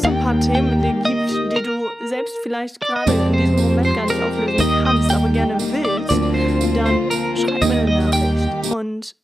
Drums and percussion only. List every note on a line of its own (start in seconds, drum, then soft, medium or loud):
3.07 tambourine medium
3.20 tambourine soft
3.45 tambourine soft
3.57 tambourine medium
3.83 tambourine soft
4.08 tambourine medium
4.33 tambourine soft
4.58 tambourine medium
4.71 tambourine soft
4.96 tambourine soft
5.09 tambourine medium
5.34 tambourine soft
5.59 tambourine medium
5.85 tambourine soft
6.10 tambourine medium
6.22 tambourine soft
6.48 tambourine soft
6.61 tambourine medium
6.86 tambourine soft
7.11 tambourine medium
7.62 tambourine medium
8.00 tambourine soft
8.12 tambourine loud
8.25 tambourine soft
8.39 tambourine soft
8.64 tambourine medium